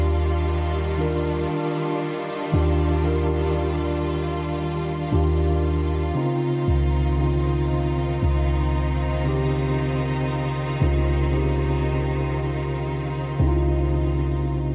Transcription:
Already playing: 808-style bass D#2, tine electric piano D#3 D4 F4 G4, string section D#3 G3 D4 F4
0.97 tine electric piano D#3 D4 F4 A#4
2.52 808-style bass D#2, tine electric piano D#3 D4 F4 G4
3.04 tine electric piano D#3 D4 F4 A#4
5.11 808-style bass D#2, tine electric piano D#3 D4 F4 G4
6.14 tine electric piano C#3 C4 D#4 F4, string section D#3 C4 D#4
6.68 808-style bass C#2
7.18 tine electric piano C#3 C4 D#4 F4
8.23 808-style bass C#2
9.24 tine electric piano C#3 C4 D#4 G4
10.80 808-style bass C#2, tine electric piano C#3 C4 D#4 F4
11.31 tine electric piano C#3 C4 D#4
11.35 tine electric piano G4
13.38 808-style bass C#2, tine electric piano C#3 C4 D#4 E4
13.49 tine electric piano F4
14.43 808-style bass C2

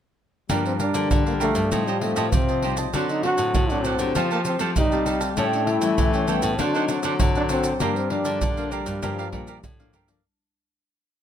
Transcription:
0.49 nylon-string guitar G2 F3 A#3 D4, trombone G3 A#3, cavaquinho G4 A#4 D5 F5, pandeiro, maracas, surdo
0.65 trombone C4, pandeiro, maracas
0.79 trombone D4, cavaquinho G4 A#4 D5 F5, pandeiro, maracas
0.94 nylon-string guitar D3 F3 A#3 D4, pandeiro, maracas
1.11 nylon-string guitar D3, pandeiro, maracas, surdo
1.26 trombone A#3, cavaquinho A#4 D5 F5, pandeiro, maracas
1.40 nylon-string guitar F3 A#3 D4, trombone A3, cavaquinho G4 A#4 D5 F5, pandeiro, maracas
1.55 nylon-string guitar G2, cavaquinho A#4 D5 F5, pandeiro, maracas
1.71 nylon-string guitar A2 G3 C4 D#4, trombone F3, cavaquinho G4 C5 D#5 A5, pandeiro, maracas, surdo
1.87 trombone G3, cavaquinho G4 C5 D#5 A5, pandeiro, maracas
2.01 nylon-string guitar G3 C4 D#4, trombone A3, cavaquinho G4 C5 D#5 A5, pandeiro
2.16 nylon-string guitar A2, cavaquinho G4 C5 D#5 A5, pandeiro, maracas
2.32 nylon-string guitar A2 C3, trombone C4, pandeiro, maracas, surdo
2.49 cavaquinho C5 D#5 A5, pandeiro, maracas
2.62 nylon-string guitar G3 C4 D#4, cavaquinho G4 C5 D#5 A5, pandeiro
2.77 cavaquinho C5 D#5 A5, pandeiro, maracas
2.93 nylon-string guitar D3 A3 C4 F#4, trombone F#3 D4, cavaquinho D4 C5 D5 F#5, pandeiro, maracas, surdo
3.09 trombone D#4, pandeiro, maracas
3.23 nylon-string guitar A3 C4 F#4, cavaquinho D4 C5 D5 F#5, trombone F#4, pandeiro
3.38 nylon-string guitar A2, pandeiro, maracas
3.54 nylon-string guitar A2, pandeiro, maracas, surdo
3.70 nylon-string guitar A3 C4 F#4, trombone D4, cavaquinho C5 D5 F#5, pandeiro, maracas
3.84 trombone C4, cavaquinho D4 C5 D5 F#5, pandeiro, maracas
3.99 nylon-string guitar D3 A3 C4 G4, cavaquinho C5 D5 F#5, pandeiro, maracas
4.15 trombone F3, nylon-string guitar F3, cavaquinho G4 A4 F5 A5, pandeiro, maracas, surdo
4.31 trombone A#3, cavaquinho G4 A4 F5 A5, pandeiro, maracas
4.45 trombone C4, cavaquinho G4 A4 F5 A5, pandeiro, maracas
4.59 nylon-string guitar F3 A3 C4 G4, cavaquinho G4 A4 F5 A5, pandeiro, maracas
4.76 nylon-string guitar C3, trombone G3 D#4, pandeiro, maracas, surdo
4.92 nylon-string guitar A3 C4 G4, cavaquinho G4 F5 A5, pandeiro, maracas
5.06 cavaquinho G4 A4 F5 A5, pandeiro, maracas
5.20 cavaquinho G4 F5 A5, pandeiro, maracas
5.37 nylon-string guitar A2 G3 C#4 E4, trombone A3 C#4, cavaquinho G4 A4 C#5 G5, pandeiro, maracas, surdo
5.53 trombone D4, pandeiro, maracas
5.67 trombone E4, cavaquinho G4 A4 C#5 G5, pandeiro
5.82 nylon-string guitar E3 G3 C#4 E4, pandeiro, maracas
5.98 nylon-string guitar E3, pandeiro, maracas, surdo
6.14 trombone C#4, cavaquinho A4 C#5 G5, pandeiro, maracas
6.28 nylon-string guitar G3 C#4 E4, trombone B3, cavaquinho G4 A4 C#5 G5, pandeiro, maracas
6.42 nylon-string guitar A2, cavaquinho A4 C#5 G5, pandeiro, maracas
6.58 nylon-string guitar D3 A3 C4 F#4, trombone F#3 D4, cavaquinho D4 C5 D5 F#5, pandeiro, maracas, surdo
6.75 cavaquinho D4 C5 D5 F#5, trombone D#4, pandeiro, maracas
6.89 nylon-string guitar A3 C4 F#4, cavaquinho D4 C5 D5 F#5, pandeiro, maracas
7.03 nylon-string guitar D3, cavaquinho D4 C5 D5 F#5, pandeiro, maracas
7.20 nylon-string guitar A2 D3, pandeiro, maracas, surdo
7.35 trombone D4, cavaquinho C5 D5 F#5, pandeiro, maracas
7.49 nylon-string guitar A3 C4 F#4, trombone C4, cavaquinho D4 C5 D5 F#5, pandeiro, maracas
7.64 cavaquinho C5 D5 F#5, pandeiro, maracas
7.80 nylon-string guitar G2 F3 A#3 D4, trombone G3 A#3, cavaquinho G4 A#4 D5 F5, pandeiro, maracas, surdo
7.96 trombone C4, pandeiro, maracas
8.10 nylon-string guitar F3 A#3 D4, trombone D4, cavaquinho G4 A#4 D5 F5, pandeiro
8.25 nylon-string guitar D3, pandeiro, maracas
8.41 nylon-string guitar D3, pandeiro, maracas, surdo
8.57 nylon-string guitar F3 A#3 D4, cavaquinho A#4 D5 F5, pandeiro, maracas
8.72 trombone G3, cavaquinho G4 A#4 D5 F5, pandeiro, maracas
8.86 nylon-string guitar G2, cavaquinho A#4 D5 F5, pandeiro, maracas
9.02 nylon-string guitar G2 F3 A#3 D4, trombone F3, cavaquinho G4 A#4 D5 F5, pandeiro, maracas, surdo
9.18 cavaquinho G4 A#4 D5 F5, pandeiro, maracas
9.32 nylon-string guitar A#2 F3 A#3 D4, cavaquinho G4 A#4 D5 F5, pandeiro, surdo
9.47 cavaquinho G4 A#4 D5 F5, pandeiro, maracas
9.63 nylon-string guitar A2 D3, trombone D3, pandeiro, maracas, surdo
9.79 nylon-string guitar F3 A#3 D4, cavaquinho A#4 D5 F5, pandeiro, maracas
9.93 nylon-string guitar G2, cavaquinho G4 A#4 D5 F5, pandeiro, maracas
10.08 nylon-string guitar F3 A#3 D4, cavaquinho A#4 D5 F5, pandeiro, maracas

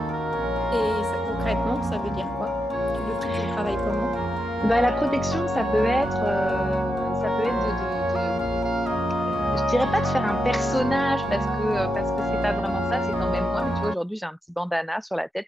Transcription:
Already playing: double bass D#2, harmonium D#3 A#3 F#4, hammered dulcimer A#3 C#4 D#4 F4 G#4, oboe A4
0.09 hammered dulcimer A#4
0.13 oboe A#4
0.32 double bass A#1, harmonium A#3 C4 C#4, hammered dulcimer C#4
0.56 hammered dulcimer F4
0.80 double bass F2, hammered dulcimer C#4
1.04 hammered dulcimer A#4
1.28 double bass A#1, hammered dulcimer C#4
1.52 hammered dulcimer A#4
1.76 double bass F2, hammered dulcimer A#3
1.99 double bass C#2, hammered dulcimer F4
2.23 double bass C2, hammered dulcimer C#4
2.47 double bass A#1, hammered dulcimer A#4
2.70 double bass A#1, harmonium C#3 A#3 F4, hammered dulcimer C#4, oboe C#5
2.94 hammered dulcimer F4
3.19 double bass F2, hammered dulcimer C#4, oboe C#5
3.42 hammered dulcimer A#4
3.66 double bass A#1, hammered dulcimer C#4, oboe C5
3.90 hammered dulcimer A#4, oboe C5
4.13 double bass F2, hammered dulcimer A#3, oboe A#4
4.36 hammered dulcimer F4
4.60 double bass A#1, hammered dulcimer C#4
4.84 hammered dulcimer A#4, oboe D#5
5.07 double bass F#1, harmonium A#3 F#4, hammered dulcimer C#4
5.31 hammered dulcimer F#4, oboe C#5
5.55 double bass C#2, hammered dulcimer C#4
5.78 hammered dulcimer A#4
6.02 double bass F#1, hammered dulcimer C#4, oboe F#5
6.26 hammered dulcimer A#4
6.49 double bass C#2, hammered dulcimer A#3
6.73 hammered dulcimer F#4
6.97 double bass F#1, hammered dulcimer C#4
7.21 hammered dulcimer A#4, oboe A#4
7.45 double bass A#1, hammered dulcimer C#4, harmonium F4, oboe C5
7.68 hammered dulcimer F4, oboe C#5
7.92 double bass F2, hammered dulcimer C#4
8.15 hammered dulcimer A#4, oboe F5
8.39 double bass A#1, hammered dulcimer C#4, oboe F5
8.62 hammered dulcimer A#4, oboe F5
8.86 double bass F2, hammered dulcimer A#3, oboe D#5
9.09 hammered dulcimer F4
9.33 double bass C#2, hammered dulcimer C#4
9.57 hammered dulcimer A#4
9.80 double bass F#1, harmonium C#3 F#4, hammered dulcimer C#4, oboe C#5
10.04 hammered dulcimer F#4, oboe D#5
10.28 double bass C#2, hammered dulcimer C#4, oboe D#5
10.52 hammered dulcimer A#4, oboe C#5
10.75 double bass F#1, hammered dulcimer C#4, oboe C5
10.99 hammered dulcimer A#4, oboe C#5
11.23 double bass C#2, hammered dulcimer A#3
11.47 hammered dulcimer F#4
11.71 double bass G#1, hammered dulcimer C#4
11.94 double bass A#1, hammered dulcimer A#4
12.18 double bass A#1, hammered dulcimer C#4, harmonium F4, oboe F5
12.42 hammered dulcimer F4
12.65 double bass F2, hammered dulcimer C#4, oboe F5
12.89 hammered dulcimer A#4, oboe F5
13.12 double bass A#1, hammered dulcimer C#4, oboe D#5
13.36 hammered dulcimer A#4
13.60 double bass F2, hammered dulcimer A#3, oboe C#5
13.83 hammered dulcimer F4

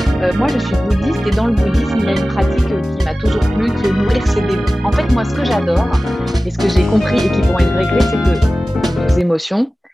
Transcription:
Already playing: tonewheel organ C#4 A#4
0.06 fingered electric bass F#1, tonewheel organ G#3 A#3 D#4, grand piano C#4 D#4 F#4 A#4, kick, closed hi-hat
0.31 fingered electric bass G#1, closed hi-hat
0.39 grand piano C#4 D#4 F#4 A#4
0.48 fingered electric bass A#1, cross-stick, closed hi-hat
0.72 grand piano C#4 D#4 F#4 C#5, kick, closed hi-hat
0.90 fingered electric bass F#1, tonewheel organ C#4 D#4 G#4, kick, closed hi-hat
1.02 grand piano C#4 D#4 F#4 G#4
1.14 fingered electric bass B1, tonewheel organ G#3 A#3 D#4, closed hi-hat
1.32 fingered electric bass A#1, kick, cross-stick, closed hi-hat
1.57 fingered electric bass C#2, tonewheel organ A#3 C#4 G4, grand piano C#4 D#4 F#4 C#5, kick, closed hi-hat
1.74 fingered electric bass D#2, grand piano D#3 C#4 D#4 G4 A#4, kick, closed hi-hat
1.99 fingered electric bass F2, closed hi-hat
2.06 grand piano C#4 D#4 G4 C#5
2.15 fingered electric bass C#2, cross-stick, closed hi-hat
2.39 tonewheel organ G3 C#4 F4, grand piano C#4 D#4 G4 C#5, kick, closed hi-hat
2.58 fingered electric bass D#2, kick, closed hi-hat
2.69 grand piano C#4 D#4 G4 C#5
2.83 closed hi-hat
3.00 fingered electric bass G1, tonewheel organ C#5, kick, cross-stick, closed hi-hat
3.24 fingered electric bass G1, grand piano C#4 D#4 G4 C#5, tonewheel organ D#4 F#4, kick, closed hi-hat
3.28 tonewheel organ A#4
3.34 cross-stick
3.40 fingered electric bass G#1, grand piano G#2 B3 D#4 F#4 G#4, tonewheel organ G#3 B3, kick, closed hi-hat
3.44 tonewheel organ F#4
3.67 fingered electric bass F1, closed hi-hat
3.74 grand piano B3 D#4 F#4 B4
3.84 fingered electric bass F#1, tonewheel organ D#4 F#4 B4, cross-stick, closed hi-hat
4.07 tonewheel organ A#3 B3 F#4, grand piano B3 D#4 F#4 B4, kick, closed hi-hat
4.26 fingered electric bass G#1, tonewheel organ B3 D#4 G#4, kick, closed hi-hat
4.37 grand piano B3 D#4 F#4 G#4
4.51 fingered electric bass A#1, closed hi-hat
4.67 fingered electric bass B1, kick, cross-stick, closed hi-hat
4.91 fingered electric bass B1, grand piano B3 D#4 F#4 B4, tonewheel organ F4 G#4 C#5, kick, closed hi-hat
5.01 cross-stick
5.08 fingered electric bass C#2, grand piano C#3 B3 C#4 F4 G#4, kick, closed hi-hat
5.34 fingered electric bass D#2, tonewheel organ B3 D#4 F4, closed hi-hat
5.42 grand piano B3 C#4 F4 G#4
5.51 fingered electric bass F2, cross-stick, closed hi-hat
5.76 grand piano B3 C#4 F4 A#4, kick, closed hi-hat
5.93 fingered electric bass C#2, tonewheel organ B3 D#4 F4, kick, snare
6.04 grand piano B3 C#4 F4 A#4, snare
6.19 fingered electric bass B1
6.26 snare
6.34 fingered electric bass A#1, kick, snare
6.58 grand piano B3 C#4 F4 G#4, snare
6.68 snare
6.75 fingered electric bass G#1, grand piano G#2 G#3 C4 D#4 F4 G#4, kick, crash
7.01 fingered electric bass G1, saxophone section C5 D#5, closed hi-hat
7.09 grand piano G#3 C4 D#4 F4 G#4
7.18 fingered electric bass F1, snare, closed hi-hat
7.29 grand piano G#3 C4 D#4 F4 A#4
7.42 saxophone section C5 F5, kick, closed hi-hat
7.58 fingered electric bass G#1, grand piano G#3 C4 D#4 F4 G4, kick, snare, closed hi-hat
7.83 closed hi-hat
7.91 grand piano G#3 C4 D#4 F4 G#4
8.00 fingered electric bass D#2, kick, snare, closed hi-hat
8.12 grand piano G#3 C4 D#4 F4 G#4
8.25 kick, closed hi-hat
8.34 snare
8.42 fingered electric bass F1, grand piano A3 C4 D#4 F4 A4, saxophone section D#4 A4 C5, kick, closed hi-hat
8.67 fingered electric bass G1, closed hi-hat
8.75 grand piano A3 C4 D#4 F4 A4
8.83 fingered electric bass F1, saxophone section D#4 A4 C5, snare, closed hi-hat
8.96 grand piano A3 C4 D#4 F4 C5
9.09 kick, closed hi-hat

